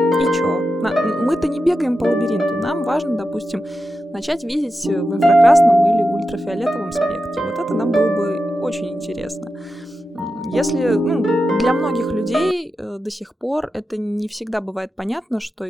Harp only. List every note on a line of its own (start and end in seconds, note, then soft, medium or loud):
0.00 2.03 A#4 medium
0.12 0.26 C5 medium
0.26 2.24 C5 medium
0.91 1.02 D5 medium
0.96 2.10 D#5 loud
2.04 2.39 D5 medium
2.40 4.24 D5 medium
5.22 6.89 F5 loud
6.66 7.01 D#5 medium
6.95 7.07 D5 medium
7.01 8.00 D#5 medium
7.37 9.35 C5 medium
7.94 9.78 D5 medium
11.24 11.34 A4 medium
11.24 12.51 A#4 medium
11.49 11.63 C5 medium
11.64 12.51 C5 medium
12.34 12.51 D#5 loud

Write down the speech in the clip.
и чё? Мы-то не бегаем по лабиринту. Нам важно, допустим, начать видеть в инфракрасном или ультрафиолетовом спектре. Вот это нам было бы очень интересно. Если, ну, для многих людей э, до сих пор это не всегда бывает понятно, что